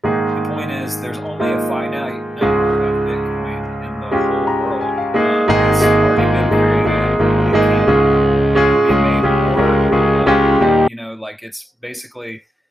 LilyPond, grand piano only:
<<
  \new Staff \with { instrumentName = "Grand piano" } { \time 4/4 \key des \lydian \tempo 4 = 88 << { r1 | r2 r8 bes''8 aes''16 f''8. | r1 | r1 | } \\ { <aes bes ees' aes'>4. r8 <aes bes ees' f'>4. <aes des' f' aes'>8~ | <aes des' f' aes'>4 r4 <aes des' f' g'>4. <aes bes ees' aes'>8 | <aes bes ees' aes'>8 <aes bes ees' aes'>8 <aes bes ees' f'>8 <aes bes ees' aes'>8 <aes bes ees' aes'>8 <aes bes ees' f'>8 <aes bes ees' aes'>8 <aes des' f' aes'>8~ | <aes des' f' aes'>8 <aes des' f' aes'>8 <aes des' f' aes'>8 <aes des' f' g'>8 <aes des' f' bes'>8 <aes des' f' aes'>8 <aes des' f' g'>8 <g bes ees' g'>8 | } >> }
  \new Staff \with { instrumentName = "Grand piano" } { \clef bass \time 4/4 \key des \lydian <aes, ees>2.~ <aes, ees>8 <des, aes,>8~ | <des, aes,>2.~ <des, aes,>8 r8 | <aes, ees>4. r2 aes,8~ | aes,4 r2 r8 bes,8 | }
>>